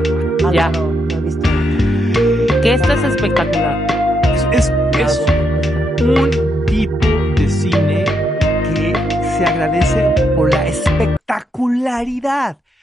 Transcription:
<<
  \new Staff \with { instrumentName = "Soft synth lead" } { \time 4/4 \key aes \lydian \tempo 4 = 86 bes'8 g'4 r4. bes'8 c''8~ | c''8. d''16 f''4 ees''4 d''4 | d''8 bes'4 r4. d''8 ees''8~ | ees''8. f''4~ f''16 ees''8 c''8 d''4 | }
  \new Staff \with { instrumentName = "Tonewheel organ" } { \time 4/4 \key aes \lydian <bes d' f' g'>1 | <c' ees' f' bes'>2.~ <c' ees' f' bes'>8 <d f' g' bes'>8~ | <d f' g' bes'>1 | <c' ees' f' bes'>2.~ <c' ees' f' bes'>8 <d' f' bes' g''>8 | }
  \new Staff \with { instrumentName = "Clean electric guitar" } { \time 4/4 \key aes \lydian <ees bes d' g' bes'>2 <bes d' g' bes'>2 | <aes ees' f' c''>4 <aes ees' f' c''>4 <aes ees' f' c''>4. <ees bes d' g' bes'>8~ | <ees bes d' g' bes'>2 <ees bes g' bes'>2 | <aes ees' f' c''>2 <aes ees' f' c''>4. <ees bes d' g' bes'>8 | }
  \new Staff \with { instrumentName = "Fingered electric bass" } { \clef bass \time 4/4 \key aes \lydian ees,8 ees,4. ees,8 g,8 bes,,8 d,8 | aes,,8 aes,,4. c,8 c,4 ees,8~ | ees,8 ees,4. ees,8 g,8 g,8 g,,16 r16 | aes,,8 aes,,4. c,8 c,4 ees,8 | }
  \new DrumStaff \with { instrumentName = "Drums" } \drummode { \time 4/4 hh8 hh16 ss16 hh8 hh8 <hh bd>8 <hh bd>8 <hh ss>8 <hh ss>8 | <hh bd>8 hh16 ss16 hh8 <hh ss>8 <hh bd>8 <hh bd>8 <hh ss>8 <hh bd ss>8 | hh8 hh16 ss16 hh8 <hh bd>8 <hh bd>8 <hh bd>8 <hh ss>8 <hh ss>8 | <hh bd>8 hh16 ss16 hh8 <hh ss>8 <hh bd>8 <hh bd>8 <hh ss>8 <hh bd ss>8 | }
>>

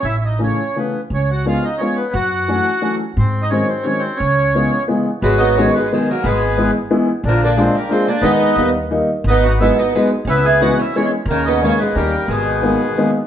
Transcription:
<<
  \new Staff \with { instrumentName = "Accordion" } { \time 3/4 \key cis \minor \tempo 4 = 177 e'16. e'32 dis'8 cis'4 b8. r16 | cis'8 fis'8 eis'8 dis'8 cis'8 b8 | fis'2~ fis'8 r8 | bis8. dis'16 cis'8 bis8 cis'8 bis8 |
cis'2 r4 | \key gis \minor b8 dis'8 cis'8 b8 gis8 ais8 | b4. r4. | ais8 d'8 bis8 ais8 bis8 d'8 |
dis'4. r4. | dis'8 fis'8 e'8 dis'8 b8 r8 | e'8 gis'8 fis'8 e'8 cis'8 r8 | ais8 dis'8 cis'8 b8 ais4 |
gis2~ gis8 r8 | }
  \new Staff \with { instrumentName = "Accordion" } { \clef bass \time 3/4 \key cis \minor r2. | r2. | r2. | r2. |
r2. | \key gis \minor fis4. r4. | gis4. r4. | d4. r4. |
b4. r4. | b4. r4. | b4. r4. | cis4. r8 g4 |
b,2~ b,8 r8 | }
  \new Staff \with { instrumentName = "Oud" } { \clef bass \time 3/4 \key cis \minor r2. | r2. | r2. | r2. |
r2. | \key gis \minor gis8 b8 gis8 gis8 dis8 fis8 | gis4. r4. | eis8 ais8 gis8 g8 gis8 ais8 |
b4. r4. | b8 dis'8 b8 b8 gis8 r8 | cis'8 e'8 cis'8 cis'8 gis8 r8 | dis8 b8 ais8 gis8 g4 |
dis2~ dis8 r8 | }
  \new Staff \with { instrumentName = "Upright piano" } { \clef bass \time 3/4 \key cis \minor r4 <cis e a cis'>8 r8 <cis e a cis'>8 r8 | r4 <eis gis b cis'>8 r8 <eis gis b cis'>8 r8 | r4 <e fis a cis'>8 r8 <e fis a cis'>8 r8 | r4 <dis fis gis bis>8 r8 <dis fis gis bis>8 r8 |
r4 <cis e gis b>8 r8 <cis e gis b>8 r8 | \key gis \minor r4 <dis fis gis b>8 r8 <dis fis gis b>8 r8 | r4 <e gis b e'>8 r8 <e gis b e'>8 r8 | r4 <eis gis ais d'>8 r8 <eis gis ais d'>8 r8 |
<dis gis b dis'>4 <dis g ais dis'>8 r8 <dis g ais dis'>8 r8 | r4 <fis gis b dis'>8 r8 <fis gis b dis'>8 r8 | r4 <e gis b cis'>8 r8 <e gis b cis'>8 r8 | r4 <dis gis ais cis'>8 r8 <dis g ais cis'>8 r8 |
r4 <dis gis ais b>8 r8 <dis gis ais b>8 r8 | }
  \new Staff \with { instrumentName = "Upright bass" } { \clef bass \time 3/4 \key cis \minor a,,2 r4 | cis,2 r4 | fis,2 r4 | gis,2 r4 |
cis,2 r4 | \key gis \minor gis,,2 r4 | gis,,2 r4 | ais,,2 r4 |
dis,4 dis,2 | gis,,2 r4 | cis,2 r4 | dis,2 dis,4 |
gis,,2 r4 | }
>>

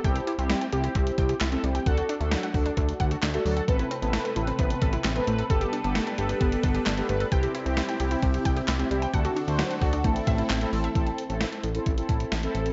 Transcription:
<<
  \new Staff \with { instrumentName = "Analog polysynth" } { \time 4/4 \key a \dorian \tempo 4 = 132 <c' e' g'>8 r16 <c' e' g'>8 r16 <c' e' g'>4. r16 <c' e' a'>16 <c' e' g'>8 | <d' fis' a'>8 r16 <d' fis' a'>8 r16 <d' fis' a'>4. r16 <d' fis' a'>16 <d' fis' a'>8 | <c' a' b'>8 r16 <c' a' b'>8 r16 <c' a' b'>4. r16 <c' a' b'>16 <c' a' b'>8 | <b g' a'>8 r16 <b g' a'>8 r16 <b g' a'>4. r16 <b g' a'>16 <b g' b'>8 |
<c' e' g'>8 r16 <c' e' g'>8 r16 <c' e' g'>4. r16 <c' e' g'>16 <c' e' g'>8 | <d' fis' a'>8 r16 <d' fis' c''>8 r16 <d' fis' a'>8 <c' e' a'>4 r16 <c' e' a'>16 <c' e' a'>8 | <c' e' a'>8 r16 <c' e' a'>8. r16 <c' e' a'>8 <c' e' a'>8. r16 <c' e' a'>8 r16 | }
  \new Staff \with { instrumentName = "Synth arpeggio sound" } { \time 4/4 \key a \dorian g''16 g'16 e'16 c'16 g16 g''16 g'16 e'16 c'16 r16 g''16 g'16 e'16 c'16 g16 g''16 | fis''16 fis'16 d'16 a16 fis16 fis''16 fis'16 d'16 a16 r16 fis''16 fis'16 d'16 a16 fis16 fis''16 | a'16 e'16 c'16 b16 a16 a'16 e'16 c'16 b16 r16 a'16 e'16 c'16 b16 a16 a'16 | a'16 g'16 d'16 b16 a16 a'16 g'16 d'16 b16 r16 a'16 g'16 d'16 b16 a16 a'16 |
g''16 g'16 e'16 c'16 g16 g''16 g'16 e'16 c'16 r16 g''16 g'16 e'16 c'16 g16 g''16 | fis''16 fis'16 d'16 a16 fis16 fis''16 fis'16 d'16 a16 r16 e''16 e'16 c'16 a16 e16 e''16 | r1 | }
  \new Staff \with { instrumentName = "Analog synth pad" } { \time 4/4 \key a \dorian r1 | r1 | <c a b'>1 | <g d' a' b'>1 |
<c c' e' g'>1 | <d d' fis' a'>2 <a c' e'>2 | r1 | }
  \new Staff \with { instrumentName = "Analog synth bass" } { \clef bass \time 4/4 \key a \dorian c,8 r16 c,8 r16 c,8 c,8 c,8 c,8 c,8 | d,8 r16 d,8 r16 d,8 d,8 d,8 d,8 d,8 | a,,8 r16 a,,8 r16 a,,8 a,,8 a,,8 a,,8 a,,8 | g,,8 r16 g,,8 r16 g,,8 g,,8 g,,8 g,,8 g,,8 |
c,8 r16 c,8 r16 c,8 c,8 c,8 c,8 c,8 | d,8 r16 d,8 r16 d,8 a,,8 a,,8 a,,8 a,,8 | a,,8 r16 a,,8 r16 a,,8 a,,8 a,,8 a,,8 a,,8 | }
  \new DrumStaff \with { instrumentName = "Drums" } \drummode { \time 4/4 <hh bd>16 hh16 hh16 hh16 <hh sn>16 hh16 hh16 hh16 <hh bd>16 hh16 <hh bd>16 hh16 <hc hh sn>16 hh16 hh16 hh16 | <hh bd>16 hh16 hh16 hh16 <hh sn>16 hh16 <hho bd>16 hh16 <hh bd>16 hh16 <hh bd>16 hh16 <hc hh sn>16 hh16 hho16 hh16 | <hh bd>16 hh16 hh16 hh16 <hh sn>16 hh16 hh16 hh16 <hh bd>16 hh16 <hh bd>16 hh16 <hc hh sn>16 hh16 hh16 hh16 | <hh bd>16 hh16 hh16 hh16 <hh sn>16 hh16 hh16 hh16 <hh bd>16 hh16 <hh bd>16 hh16 <hc hh sn>16 hh16 hh16 hh16 |
<hh bd>16 hh16 hh16 hh16 <hh sn>16 hh16 hh16 hh16 <hh bd>16 hh16 <hh bd>16 hh16 <hc hh sn>16 hh16 hh16 hh16 | <hh bd>16 hh16 hh16 hh16 <hh sn>16 hh16 <hho bd>16 hh16 <hh bd>16 hh16 <hh bd>16 hh16 <hc hh sn>16 hh16 hho16 hh16 | <hh bd>16 hh16 hh16 hh16 <hh sn>16 hh16 hh16 hh16 <hh bd>16 hh16 <hh bd>16 hh16 <hh sn>16 hh16 hh16 hh16 | }
>>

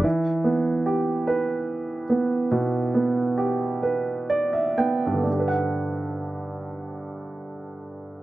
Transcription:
\new Staff \with { instrumentName = "Upright piano" } { \time 6/8 \key e \minor \tempo 4. = 44 << { r2. | r2 d''16 e''16 g''8 | r2. | } \\ { e8 b8 g'8 b'4 b8 | b,8 b8 g'8 b'4 b8 | <g, d d' g' b' fis''>2. | } >> }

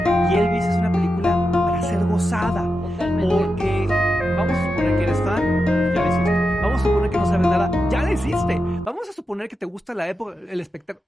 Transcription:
<<
  \new Staff \with { instrumentName = "Clarinet" } { \time 5/4 \key f \minor \tempo 4 = 102 g''8 f''4 r2. r8 | r4. ees''8 c''8 des''8 c''8 aes'8 bes'8 c''8 | des''8 ees''4 r2. r8 | }
  \new Staff \with { instrumentName = "Nylon-string guitar" } { \time 5/4 \key f \minor f'8 aes'4 g'8 f'8 f'8 des'4 f'4 | ees'8 aes'8 g'8 f'4 c'8 ees'8 c'8 ees'8 ees'8 | f'8 aes'4 aes'8 f'8 f'8 ees'4 f'4 | }
  \new Staff \with { instrumentName = "Double bass" } { \clef bass \time 5/4 \key f \minor f,,4 f,4 f,,4 f,4 f,,4 | f,,4 g,,4 f,,4 g,,4 f,,4 | f,,4 c,4 f,,4 c,4 f,,4 | }
>>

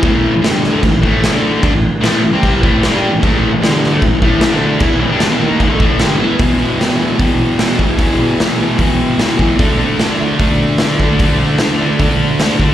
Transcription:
<<
  \new Staff \with { instrumentName = "Distorted electric guitar" } { \clef bass \time 4/4 \key e \minor \tempo 4 = 150 <a, e a>8. <a, e>16 <g, d g>8. <d a>16 <a, e>16 <a, e>16 <a, e a>8. <d a d'>8. | <g d'>16 <a, e>8 r16 <a, e a>8 <a, e>16 <c g c'>8. <a, e a>8. <g d' g'>8 <a, e>16 | <a, e a>8. <a, e>16 <g, d g>8. <d a>16 <a, e>16 <a, e>16 <a, e a>8. <d a d'>8. | <e b e'>8 <a, e>16 <g d'>16 <a, e>16 <e b>16 <dis ais dis'>8 <a, e>16 <d a>16 <a, e a>8 <g, d g>8 <e b e'>8 |
<e, b, e>8 <b, e>8 <e, b, e>8 <b, e>8 <e, b, e>4 <e, b, e>8 <b, e>8 | <e, b, e>8 <b, e>8 <e, b, e>8 <b, e>8 <e, b, e>4 <e, b, e>8 <b, e>8 | <d a d'>8 <a d'>8 <d a d'>8 <a d'>8 <d a d'>4 <d a d'>8 <a d'>8 | <d a d'>8 <a d'>8 <d a d'>8 <a d'>8 <d a d'>4 <d a d'>8 <a d'>8 | }
  \new DrumStaff \with { instrumentName = "Drums" } \drummode { \time 4/4 <cymc bd>4 <cymc sn>8 sn8 <cymc bd>8 bd8 <cymc sn>4 | <cymc bd>4 <cymc sn>4 <cymc bd>8 bd8 <cymc sn>4 | <cymc bd>4 <cymc sn>8 sn8 <cymc bd>8 bd8 <cymc sn>4 | <cymc bd>4 <cymc sn>4 <cymc bd>8 bd8 <cymc sn>4 |
<hho bd>4 <hho sn>4 <hho bd>4 <hho sn>8 bd8 | <hho bd>4 <hho sn>4 <hho bd>4 <hho sn>8 bd8 | <hho bd>4 <hho sn>4 <hho bd>4 <hho sn>8 bd8 | <hho bd>4 <hho sn>4 <hho bd>4 <hho sn>8 bd8 | }
>>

